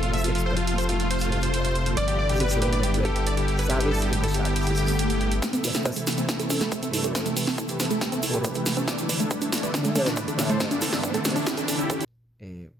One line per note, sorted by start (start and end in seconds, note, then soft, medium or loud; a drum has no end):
0.00 1.95 F1 medium
0.00 0.18 C3 medium
0.00 0.18 F3 medium
0.00 0.18 A3 medium
0.00 0.11 F4 medium
0.00 0.18 F4 medium
0.00 1.88 A4 medium
0.00 closed hi-hat soft
0.13 0.22 E5 medium
0.13 closed hi-hat soft
0.24 0.39 C3 medium
0.24 0.39 F3 medium
0.24 0.39 A3 medium
0.24 0.33 F4 medium
0.24 0.39 F4 medium
0.24 closed hi-hat medium
0.35 0.43 F4 medium
0.35 closed hi-hat soft
0.46 0.61 C3 medium
0.46 0.61 F3 medium
0.46 0.61 A3 medium
0.46 0.61 F4 medium
0.46 0.54 C5 medium
0.57 0.65 F4 medium
0.57 closed hi-hat soft
0.67 0.83 C3 medium
0.67 0.83 F3 medium
0.67 0.83 A3 medium
0.67 0.76 F4 medium
0.67 0.83 F4 medium
0.67 closed hi-hat medium
0.78 0.87 C5 medium
0.78 closed hi-hat soft
0.89 1.04 C3 medium
0.89 1.04 F3 medium
0.89 1.04 A3 medium
0.89 1.04 F4 medium
0.89 0.97 F4 medium
0.89 closed hi-hat medium
1.00 1.08 F4 medium
1.00 closed hi-hat soft
1.11 1.26 C3 medium
1.11 1.26 F3 medium
1.11 1.26 A3 medium
1.11 1.26 F4 medium
1.11 1.19 C5 medium
1.11 closed hi-hat medium
1.21 1.30 F4 medium
1.21 closed hi-hat soft
1.32 1.47 C3 medium
1.32 1.47 F3 medium
1.32 1.47 A3 medium
1.32 1.41 F4 medium
1.32 1.47 F4 medium
1.32 closed hi-hat soft
1.43 1.88 C5 loud
1.43 closed hi-hat soft
1.54 1.69 C3 medium
1.54 1.69 F3 medium
1.54 1.69 A3 medium
1.54 1.69 F4 medium
1.54 closed hi-hat medium
1.65 closed hi-hat soft
1.75 1.91 C3 medium
1.75 1.91 F3 medium
1.75 1.91 A3 medium
1.75 1.91 F4 medium
1.75 closed hi-hat soft
1.86 closed hi-hat soft
1.97 5.40 G1 medium
1.97 2.12 D3 medium
1.97 2.12 G3 medium
1.97 2.12 B3 medium
1.97 2.12 E4 medium
1.97 2.53 D5 medium
1.97 2.05 D5 loud
1.97 closed hi-hat medium
2.08 2.16 G4 medium
2.08 closed hi-hat soft
2.19 2.34 D3 medium
2.19 2.34 G3 medium
2.19 2.34 B3 medium
2.19 2.34 E4 medium
2.19 2.27 D5 medium
2.29 2.38 G4 medium
2.29 closed hi-hat medium
2.40 2.55 D3 medium
2.40 2.55 G3 medium
2.40 2.55 B3 medium
2.40 2.55 E4 medium
2.40 2.48 B4 medium
2.40 closed hi-hat medium
2.51 2.59 G4 medium
2.51 closed hi-hat medium
2.62 2.77 D3 medium
2.62 2.77 G3 medium
2.62 2.77 B3 medium
2.62 2.77 E4 medium
2.62 2.70 G4 medium
2.62 3.03 B4 medium
2.62 closed hi-hat medium
2.73 2.81 D5 medium
2.73 closed hi-hat soft
2.83 2.98 D3 medium
2.83 2.98 G3 medium
2.83 2.98 B3 medium
2.83 2.98 E4 medium
2.83 2.92 G4 medium
2.83 closed hi-hat medium
2.94 closed hi-hat soft
3.05 3.20 D3 medium
3.05 3.20 G3 medium
3.05 3.20 B3 medium
3.05 3.20 E4 medium
3.05 3.13 G4 medium
3.05 5.34 A4 medium
3.05 closed hi-hat soft
3.16 3.24 G4 medium
3.16 closed hi-hat soft
3.26 3.42 D3 medium
3.26 3.42 G3 medium
3.26 3.42 B3 medium
3.26 3.42 E4 medium
3.26 3.35 D5 medium
3.26 closed hi-hat medium
3.37 3.46 G4 medium
3.37 closed hi-hat soft
3.48 3.63 D3 medium
3.48 3.63 G3 medium
3.48 3.63 B3 medium
3.48 3.63 E4 medium
3.48 3.56 G4 medium
3.48 closed hi-hat soft
3.59 3.67 B4 medium
3.59 closed hi-hat medium
3.70 3.85 D3 medium
3.70 3.85 G3 medium
3.70 3.85 B3 medium
3.70 3.85 E4 medium
3.70 3.78 G4 medium
3.70 closed hi-hat medium
3.80 3.89 G4 medium
3.80 closed hi-hat medium
3.91 4.06 D3 medium
3.91 4.06 G3 medium
3.91 4.06 B3 medium
3.91 4.06 E4 medium
3.91 4.00 A4 medium
4.02 4.10 G4 medium
4.02 closed hi-hat medium
4.13 4.28 D3 medium
4.13 4.28 G3 medium
4.13 4.28 B3 medium
4.13 4.28 E4 medium
4.13 4.21 G4 medium
4.13 closed hi-hat medium
4.24 4.32 A4 medium
4.24 closed hi-hat medium
4.34 4.50 D3 medium
4.34 4.50 G3 medium
4.34 4.50 B3 medium
4.34 4.50 E4 medium
4.34 4.43 G4 medium
4.34 closed hi-hat medium
4.45 4.53 G4 medium
4.45 closed hi-hat soft
4.56 4.71 D3 medium
4.56 4.71 G3 medium
4.56 4.71 B3 medium
4.56 4.71 E4 medium
4.56 4.64 G4 medium
4.56 closed hi-hat medium
4.56 swell medium
4.67 4.75 G4 medium
4.67 closed hi-hat soft
4.77 4.93 D3 medium
4.77 4.93 G3 medium
4.77 4.93 B3 medium
4.77 4.93 E4 medium
4.77 4.86 G4 medium
4.77 closed hi-hat soft
4.88 5.34 G4 medium
4.88 closed hi-hat soft
4.99 5.14 D3 medium
4.99 5.14 G3 medium
4.99 5.14 B3 medium
4.99 5.14 E4 medium
4.99 closed hi-hat medium
5.10 closed hi-hat soft
5.21 5.36 D3 medium
5.21 5.36 G3 medium
5.21 5.36 B3 medium
5.21 5.36 E4 medium
5.21 closed hi-hat soft
5.32 closed hi-hat soft
5.42 5.58 C3 medium
5.42 5.57 E3 medium
5.42 5.50 A3 medium
5.42 5.57 A3 medium
5.42 5.58 E4 medium
5.42 5.51 C5 medium
5.42 5.51 E5 loud
5.42 kick loud
5.42 snare soft
5.42 closed hi-hat medium
5.42 riser medium
5.42 shaker soft
5.53 5.63 C4 loud
5.53 5.61 A4 medium
5.53 closed hi-hat medium
5.53 shaker soft
5.64 5.79 C3 medium
5.64 5.79 E3 medium
5.64 5.79 A3 medium
5.64 5.71 E4 medium
5.64 5.79 E4 medium
5.64 5.72 C5 medium
5.64 5.72 E5 medium
5.64 open hi-hat medium
5.64 shaker medium
5.74 5.79 A4 medium
5.74 5.83 A4 medium
5.74 snare soft
5.74 closed hi-hat medium
5.74 shaker soft
5.85 6.01 C3 medium
5.85 6.01 E3 medium
5.85 6.01 A3 medium
5.85 6.01 E4 medium
5.85 5.94 A4 medium
5.85 5.94 C5 medium
5.85 5.90 C5 medium
5.85 kick loud
5.85 closed hi-hat medium
5.85 shaker soft
5.96 6.01 A3 medium
5.96 6.05 A4 medium
5.96 closed hi-hat medium
5.96 shaker soft
6.07 6.22 C3 medium
6.07 6.22 E3 medium
6.07 6.15 A3 medium
6.07 6.22 A3 medium
6.07 6.22 E4 medium
6.07 6.15 A4 medium
6.07 snare soft
6.07 open hi-hat loud
6.07 shaker medium
6.13 closed hi-hat medium
6.18 6.28 C4 medium
6.18 6.26 C5 medium
6.18 6.26 E5 medium
6.18 closed hi-hat medium
6.18 shaker soft
6.29 6.44 C3 medium
6.29 6.44 E3 medium
6.29 6.44 A3 medium
6.29 6.36 E4 medium
6.29 6.44 E4 medium
6.29 6.37 A4 medium
6.29 kick loud
6.29 snare soft
6.29 closed hi-hat medium
6.29 shaker soft
6.39 6.44 A4 medium
6.39 closed hi-hat medium
6.39 shaker soft
6.50 6.65 C3 medium
6.50 6.65 E3 medium
6.50 6.65 A3 medium
6.50 6.65 E4 medium
6.50 6.59 A4 medium
6.50 6.55 C5 medium
6.50 kick medium
6.50 open hi-hat medium
6.50 high conga medium
6.50 shaker medium
6.61 6.66 A3 medium
6.61 6.69 A4 medium
6.61 snare soft
6.61 closed hi-hat medium
6.61 shaker soft
6.72 6.87 C3 medium
6.72 6.87 E3 medium
6.72 6.79 A3 medium
6.72 6.87 A3 medium
6.72 6.87 E4 medium
6.72 6.80 C5 medium
6.72 6.80 E5 medium
6.72 kick loud
6.72 closed hi-hat medium
6.72 shaker soft
6.83 6.93 C4 loud
6.83 6.91 A4 medium
6.83 closed hi-hat soft
6.83 shaker soft
6.93 7.09 C3 medium
6.93 7.09 E3 medium
6.93 7.09 A3 medium
6.93 7.01 E4 medium
6.93 7.09 E4 medium
6.93 7.02 A4 medium
6.93 open hi-hat medium
6.93 shaker medium
7.04 7.09 A4 medium
7.04 7.12 B4 medium
7.04 7.12 D5 medium
7.04 closed hi-hat soft
7.04 shaker soft
7.15 7.30 C3 medium
7.15 7.30 E3 medium
7.15 7.30 A3 medium
7.15 7.30 E4 medium
7.15 7.23 A4 medium
7.15 7.20 C5 medium
7.15 kick loud
7.15 snare soft
7.15 closed hi-hat medium
7.15 shaker soft
7.26 7.30 A3 loud
7.26 7.34 A4 medium
7.26 closed hi-hat medium
7.26 shaker soft
7.37 7.52 C3 medium
7.37 7.52 E3 medium
7.37 7.44 A3 medium
7.37 7.52 A3 medium
7.37 7.52 E4 medium
7.37 7.45 G4 medium
7.37 7.45 B4 medium
7.37 open hi-hat loud
7.37 shaker loud
7.47 7.58 C4 loud
7.47 7.56 A4 medium
7.47 snare soft
7.47 open hi-hat medium
7.47 shaker soft
7.58 7.73 C3 medium
7.58 7.73 E3 medium
7.58 7.73 A3 medium
7.58 7.66 E4 medium
7.58 7.73 E4 medium
7.58 7.66 A4 medium
7.58 kick loud
7.58 closed hi-hat medium
7.58 shaker medium
7.68 7.77 G4 medium
7.68 7.73 A4 medium
7.68 7.77 B4 medium
7.68 closed hi-hat medium
7.68 shaker soft
7.80 7.95 C3 medium
7.80 7.95 E3 medium
7.80 7.95 A3 medium
7.80 7.95 E4 medium
7.80 7.88 A4 medium
7.80 7.84 C5 medium
7.80 snare medium
7.80 open hi-hat loud
7.80 shaker medium
7.85 closed hi-hat medium
7.90 7.95 A3 medium
7.90 7.99 A4 medium
7.90 closed hi-hat soft
7.90 shaker soft
8.01 8.17 C3 medium
8.01 8.17 E3 medium
8.01 8.09 A3 medium
8.01 8.17 A3 medium
8.01 8.16 E4 medium
8.01 8.10 G4 medium
8.01 8.10 B4 medium
8.01 kick loud
8.01 snare medium
8.01 closed hi-hat medium
8.01 shaker soft
8.12 8.22 C4 loud
8.12 8.20 A4 medium
8.12 closed hi-hat soft
8.12 shaker soft
8.23 8.38 C3 medium
8.23 8.38 E3 medium
8.23 8.38 A3 medium
8.23 8.30 E4 medium
8.23 8.38 E4 medium
8.23 8.31 A4 medium
8.23 open hi-hat loud
8.23 shaker medium
8.33 8.79 G4 medium
8.33 8.38 A4 medium
8.33 8.79 B4 loud
8.33 closed hi-hat medium
8.33 shaker soft
8.44 8.60 C3 medium
8.44 8.60 E3 medium
8.44 8.60 A3 medium
8.44 8.60 E4 medium
8.44 8.49 C5 medium
8.44 kick loud
8.44 closed hi-hat medium
8.44 shaker soft
8.54 8.60 A3 loud
8.54 closed hi-hat soft
8.54 shaker soft
8.66 8.81 C3 medium
8.66 8.81 E3 medium
8.66 8.74 A3 medium
8.66 8.81 A3 medium
8.66 8.81 E4 medium
8.66 snare medium
8.66 open hi-hat loud
8.66 shaker medium
8.77 8.87 C4 loud
8.77 closed hi-hat soft
8.77 high conga medium
8.77 shaker soft
8.88 9.03 D3 medium
8.88 9.03 E3 medium
8.88 9.03 A3 medium
8.88 8.95 E4 medium
8.88 9.03 E4 medium
8.88 8.96 B4 medium
8.88 8.96 D5 loud
8.88 kick loud
8.88 snare medium
8.88 closed hi-hat medium
8.88 shaker medium
8.98 9.07 D4 medium
8.98 9.03 A4 medium
8.98 closed hi-hat medium
8.98 shaker soft
9.09 9.24 D3 medium
9.09 9.24 E3 medium
9.09 9.24 A3 medium
9.09 9.24 E4 medium
9.09 9.17 B4 medium
9.09 9.17 D5 medium
9.09 9.14 D5 medium
9.09 open hi-hat loud
9.09 shaker loud
9.20 9.25 A3 loud
9.20 9.28 D4 medium
9.20 closed hi-hat medium
9.20 shaker soft
9.31 9.46 D3 medium
9.31 9.46 E3 medium
9.31 9.38 A3 medium
9.31 9.46 A3 medium
9.31 9.39 D4 medium
9.31 9.46 E4 medium
9.31 9.39 B4 medium
9.31 kick loud
9.31 closed hi-hat medium
9.31 shaker medium
9.41 9.50 D4 medium
9.41 9.52 D4 loud
9.41 closed hi-hat medium
9.41 shaker soft
9.52 9.68 D3 medium
9.52 9.67 E3 medium
9.52 9.68 A3 medium
9.52 9.61 D4 medium
9.52 9.60 E4 medium
9.52 9.68 E4 medium
9.52 snare medium
9.52 open hi-hat loud
9.52 shaker medium
9.58 closed hi-hat medium
9.63 9.68 A4 medium
9.63 9.72 B4 medium
9.63 9.71 D5 medium
9.63 closed hi-hat soft
9.63 shaker soft
9.74 9.89 D3 medium
9.74 9.89 E3 medium
9.74 9.89 A3 medium
9.74 9.82 D4 medium
9.74 9.89 E4 medium
9.74 9.78 D5 medium
9.74 kick loud
9.74 snare medium
9.74 closed hi-hat medium
9.74 shaker medium
9.84 9.89 A3 loud
9.84 closed hi-hat soft
9.84 shaker soft
9.96 10.11 D3 medium
9.96 10.11 E3 medium
9.96 10.03 A3 medium
9.96 10.11 A3 medium
9.96 10.04 D4 medium
9.96 10.11 E4 medium
9.96 kick medium
9.96 open hi-hat loud
9.96 high conga medium
9.96 shaker medium
10.06 10.15 D4 medium
10.06 10.17 D4 loud
10.06 snare medium
10.06 closed hi-hat medium
10.06 shaker soft
10.16 10.32 D3 medium
10.16 10.32 E3 medium
10.16 10.32 A3 medium
10.16 10.32 E4 medium
10.16 10.25 E4 medium
10.16 10.25 B4 medium
10.16 10.25 D5 medium
10.16 kick loud
10.16 closed hi-hat medium
10.16 shaker medium
10.28 10.36 D4 medium
10.28 10.32 A4 medium
10.28 closed hi-hat soft
10.28 shaker soft
10.39 10.54 D3 medium
10.39 10.54 E3 medium
10.39 10.54 A3 medium
10.39 10.47 D4 medium
10.39 10.54 E4 medium
10.39 10.43 D5 medium
10.39 snare medium
10.39 open hi-hat loud
10.39 shaker loud
10.49 10.54 A3 loud
10.49 10.58 A4 medium
10.49 10.58 C5 medium
10.49 closed hi-hat soft
10.49 shaker soft
10.60 10.75 D3 medium
10.60 10.75 E3 medium
10.60 10.68 A3 medium
10.60 10.75 A3 medium
10.60 10.69 D4 medium
10.60 10.75 E4 medium
10.60 kick loud
10.60 snare medium
10.60 closed hi-hat medium
10.60 shaker soft
10.71 10.81 D4 loud
10.71 10.79 D4 medium
10.71 closed hi-hat soft
10.71 shaker soft
10.81 10.97 D3 medium
10.81 10.97 E3 medium
10.81 10.97 A3 medium
10.81 10.90 C4 medium
10.81 10.89 E4 medium
10.81 10.97 E4 medium
10.81 10.90 A4 loud
10.81 open hi-hat loud
10.81 shaker medium
10.93 11.01 D4 medium
10.93 10.97 A4 medium
10.93 snare medium
10.93 open hi-hat medium
10.93 shaker soft
11.03 11.19 D3 medium
11.03 11.19 E3 medium
11.03 11.19 A3 medium
11.03 11.12 D4 medium
11.03 11.19 E4 medium
11.03 11.08 D5 medium
11.03 kick loud
11.03 closed hi-hat medium
11.03 shaker medium
11.14 11.19 A3 medium
11.14 11.23 C4 medium
11.14 11.23 A4 medium
11.14 closed hi-hat medium
11.14 shaker soft
11.25 11.40 D3 medium
11.25 11.40 E3 medium
11.25 11.33 A3 medium
11.25 11.40 A3 medium
11.25 11.33 D4 medium
11.25 11.40 E4 medium
11.25 snare medium
11.25 open hi-hat loud
11.25 shaker medium
11.30 closed hi-hat medium
11.36 11.46 D4 loud
11.36 11.44 D4 medium
11.36 closed hi-hat soft
11.36 shaker soft
11.47 11.62 D3 medium
11.47 11.62 E3 medium
11.47 11.62 A3 medium
11.47 11.54 E4 medium
11.47 11.62 E4 medium
11.47 11.55 E4 medium
11.47 11.55 G4 medium
11.47 kick loud
11.47 snare medium
11.47 closed hi-hat medium
11.47 shaker medium
11.57 11.66 D4 medium
11.57 11.62 A4 medium
11.57 closed hi-hat soft
11.57 shaker soft
11.68 11.83 D3 medium
11.68 11.83 E3 medium
11.68 11.83 A3 medium
11.68 11.76 D4 medium
11.68 11.83 E4 medium
11.68 11.78 A4 medium
11.68 open hi-hat loud
11.68 high conga medium
11.68 shaker loud
11.79 11.87 D4 medium
11.79 12.05 E4 medium
11.79 12.05 G4 loud
11.79 closed hi-hat soft
11.79 shaker soft
11.90 12.05 D3 medium
11.90 12.05 E3 medium
11.90 12.05 A3 medium
11.90 12.05 E4 medium
11.90 11.97 A4 loud
11.90 kick loud
11.90 closed hi-hat medium
11.90 shaker medium
12.01 12.05 E4 medium
12.01 closed hi-hat soft
12.01 shaker soft